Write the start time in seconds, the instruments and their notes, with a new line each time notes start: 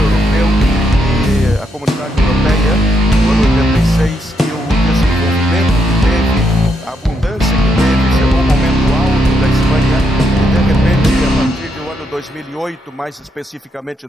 0.00 fingered electric bass G#1, distorted electric guitar G#2 D#3 G#3
0.61 fingered electric bass C1, distorted electric guitar C2 G2 C3, kick, open hi-hat
0.93 fingered electric bass D#1, distorted electric guitar D#2 A#2 D#3, kick
1.23 fingered electric bass C1, distorted electric guitar C2 G2, open hi-hat
1.86 snare, open hi-hat
2.18 fingered electric bass C1, distorted electric guitar C2 G2 C3, kick
2.49 fingered electric bass G#1, distorted electric guitar G#2 D#3 G#3, kick, open hi-hat
3.12 fingered electric bass A1, distorted electric guitar A2 E3 A3, kick, crash
3.42 fingered electric bass C2, distorted electric guitar C3 G3 C4, kick
3.75 fingered electric bass A1, distorted electric guitar A2 E3, open hi-hat
4.38 snare, open hi-hat
4.71 fingered electric bass A1, distorted electric guitar A2 E3 A3, kick
5.03 fingered electric bass F2, distorted electric guitar F3 C4 F4, kick, open hi-hat
5.68 fingered electric bass A1, distorted electric guitar A2 E3 A3, kick, open hi-hat
5.87 snare
6.02 fingered electric bass C2, distorted electric guitar C3 G3 C4, kick
6.36 fingered electric bass A1, distorted electric guitar A2 E3, open hi-hat
7.05 kick
7.23 kick
7.40 fingered electric bass A1, distorted electric guitar A2 E3 A3
7.58 kick
7.77 fingered electric bass C2, distorted electric guitar C3 G3 C4, snare
8.13 floor tom
8.31 kick
8.50 fingered electric bass C1, distorted electric guitar C2 G2, kick, crash
8.54 distorted electric guitar C3
8.88 kick, crash
9.07 crash
9.25 kick, crash
9.44 crash
9.63 kick, crash
9.81 crash
10.00 kick, crash
10.20 snare
10.37 high tom
10.56 mid tom
10.75 mid tom
10.93 floor tom
11.04 fingered electric bass C1, distorted electric guitar C2 G2, kick, snare, crash
11.09 distorted electric guitar C3